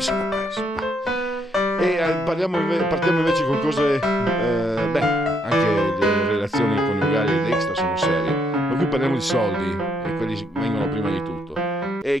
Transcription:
0.08 0.38 G3 medium
0.08 0.31 E5 medium
0.32 0.62 D5 medium
0.57 0.87 A3 medium
0.82 1.05 C5 medium
1.07 1.37 B3 medium
1.07 1.37 B4 medium
1.54 1.78 G3 medium
1.54 1.85 D5 medium
1.78 2.03 F3 medium
2.05 2.35 E3 medium
2.05 2.35 E5 medium
2.54 2.77 G3 medium
2.54 2.84 A4 medium
2.79 3.03 F3 medium
3.02 3.33 E3 medium
3.02 3.27 B4 medium
3.27 3.58 C5 loud
3.53 3.84 A3 medium
3.77 4.01 D5 medium
4.03 4.27 G3 medium
4.03 4.99 E5 medium
4.27 4.58 F3 medium
4.77 5.01 E3 medium
5.01 5.33 D3 medium
5.01 5.26 F5 medium
5.26 5.51 E5 medium
5.51 5.83 E3 loud
5.51 5.76 D5 medium
5.77 6.01 C5 medium
6.02 6.33 G#3 loud
6.02 6.33 B4 medium
6.53 6.84 C#3 medium
6.53 6.77 A4 medium
6.78 7.01 G#4 medium
7.01 7.26 D3 medium
7.01 7.33 B4 medium
7.28 7.58 E3 medium
7.52 7.83 C#5 medium
7.77 8.02 F#3 medium
8.02 8.27 E3 medium
8.02 11.54 C#5 medium
8.28 8.52 D3 medium
8.54 8.78 C#3 medium
8.80 9.04 D3 medium
9.03 9.28 E3 medium
9.30 9.54 F3 medium
9.54 9.79 G3 medium
9.79 10.04 F3 medium
10.05 10.37 E3 medium
10.56 10.81 C#3 medium
10.80 11.06 D3 medium
11.05 11.37 E3 medium
11.56 11.81 F3 medium
11.82 12.02 G3 medium

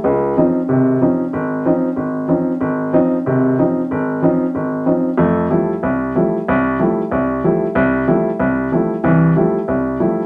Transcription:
0.04 0.32 C#2 medium
0.37 0.59 F3 soft
0.37 0.59 C4 soft
0.37 0.59 C#4 soft
0.37 0.59 D#4 medium
0.69 0.97 G#1 medium
0.69 0.97 C3 medium
1.01 1.23 F3 soft
1.01 1.23 C4 soft
1.01 1.23 C#4 soft
1.01 1.24 D#4 medium
1.33 1.61 G#1 medium
1.65 1.87 F3 medium
1.65 1.87 C4 soft
1.65 1.88 C#4 soft
1.65 1.88 D#4 medium
1.96 2.25 G#1 medium
2.28 2.51 F3 soft
2.28 2.51 C4 soft
2.28 2.51 C#4 soft
2.28 2.51 D#4 soft
2.61 2.89 G#1 medium
2.93 3.15 F3 medium
2.93 3.15 C4 medium
2.93 3.16 C#4 soft
2.93 3.16 D#4 medium
3.26 3.54 G#1 medium
3.26 3.54 C3 medium
3.59 3.80 F3 medium
3.59 3.80 C4 soft
3.59 3.80 C#4 soft
3.59 3.81 D#4 medium
3.91 4.19 G#1 medium
4.22 4.44 F3 medium
4.22 4.44 C4 soft
4.22 4.45 C#4 soft
4.22 4.45 D#4 medium
4.55 4.82 G#1 medium
4.86 5.08 F3 soft
4.86 5.08 C4 soft
4.86 5.08 C#4 soft
4.86 5.08 D#4 medium
5.18 5.46 F2 medium
5.18 5.46 A3 medium
5.50 5.72 F3 medium
5.50 5.72 G3 soft
5.50 5.72 A3 soft
5.50 5.72 E4 medium
5.83 6.11 C2 medium
6.15 6.37 F3 medium
6.15 6.37 G3 soft
6.15 6.37 A3 soft
6.15 6.37 E4 medium
6.48 6.75 C2 medium
6.79 7.01 F3 soft
6.79 7.01 G3 soft
6.79 7.01 A3 medium
6.79 7.01 E4 medium
7.11 7.39 C2 medium
7.44 7.65 F3 medium
7.44 7.65 G3 soft
7.44 7.65 A3 soft
7.44 7.66 E4 medium
7.75 8.03 C2 medium
8.07 8.29 F3 medium
8.07 8.29 G3 soft
8.07 8.29 A3 soft
8.07 8.29 E4 medium
8.39 8.67 C2 medium
8.72 8.93 F3 soft
8.72 8.93 G3 soft
8.72 8.93 A3 soft
8.72 8.94 E4 medium
9.03 9.31 C2 medium
9.03 9.31 E3 medium
9.36 9.57 F3 medium
9.36 9.57 G3 soft
9.36 9.58 A3 soft
9.36 9.57 E4 medium
9.68 9.95 C2 medium
10.00 10.21 F3 soft
10.00 10.21 G3 soft
10.00 10.21 A3 soft
10.00 10.21 E4 medium

